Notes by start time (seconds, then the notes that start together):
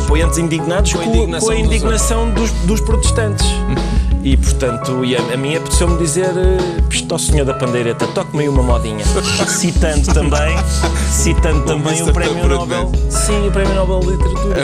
Already playing: C#3 E3 C#4 B4 E5
0.09 B1 B4 B5, kick
0.23 C#3 C#5 C#6, kick
0.58 E3 G#4 G#5
0.79 B1, kick
0.94 snare
1.14 kick
1.30 B3
1.50 G#1
1.64 A1 C#3 B3 A4 D#5, kick
1.85 E5 E6
2.00 E3 C#5 C#6
2.35 B4 B5, snare
2.70 C#3
2.91 G#1 B4 B5, kick
3.05 G#2 D#3 G#3 F#4 C#5 C#6, kick
3.41 G#1 F#3 G#4 G#5, kick
3.77 G#1, snare
3.96 kick
4.11 C2 C#4, kick
4.32 kick
4.46 C#3 C#4 B4 E5, kick, closed hi-hat
4.68 E5 E6
4.82 E3 C#5 C#6, closed hi-hat
5.17 B4 B5, snare, closed hi-hat
5.53 C#3, closed hi-hat
5.73 B4 B5, kick
5.87 C#3 C#5 C#6, kick, closed hi-hat
6.23 E3 G#4 G#5, closed hi-hat
6.44 kick
6.59 snare, closed hi-hat
6.79 kick
6.94 B3, closed hi-hat
7.29 C#3 B3 A4 D#5, kick, closed hi-hat
7.50 E5 E6
7.63 E3 C#5 C#6, closed hi-hat
8.00 B4 B5, snare, closed hi-hat
8.35 C#3, open hi-hat
8.56 B4 B5, kick
8.70 D#3 G#3 F#4 C#5 C#6, kick, closed hi-hat
9.05 F#3 G#4 G#5, kick, closed hi-hat
9.41 snare, closed hi-hat
9.76 C#4, kick, closed hi-hat
9.97 kick
10.11 C#2 C#3 C#4 B4 E5, kick, closed hi-hat
10.32 E5 E6
10.47 E3 C#5 C#6, closed hi-hat
10.82 B4 B5, snare, closed hi-hat
11.18 C#3, closed hi-hat
11.38 B1 B4 B5, kick
11.52 C#3 C#5 C#6, kick, closed hi-hat
11.88 E3 G#4 G#5, closed hi-hat
12.09 B1, kick
12.23 snare, closed hi-hat
12.44 kick
12.59 B3, closed hi-hat
12.80 G#1
12.93 A1 C#3 B3 A4 D#5, kick, closed hi-hat
13.14 E5 E6
13.29 E3 C#5 C#6, closed hi-hat
13.64 B4 B5, snare, closed hi-hat
14.00 C#3, closed hi-hat
14.20 E1 B4 B5, kick
14.35 G#1 D#3 G#3 F#4 C#5 C#6, closed hi-hat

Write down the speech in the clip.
apoiantes indignados com, Com a com indignação a dos indignação dos, dos protestantes. e, portanto, e a, a mim apeteceu-me dizer eh, "Pisto ao senhor da pandeireta, toque-me aí uma modinha. citando também, citando também o Prémio Nobel. Sim, o Prémio Nobel de Literatura.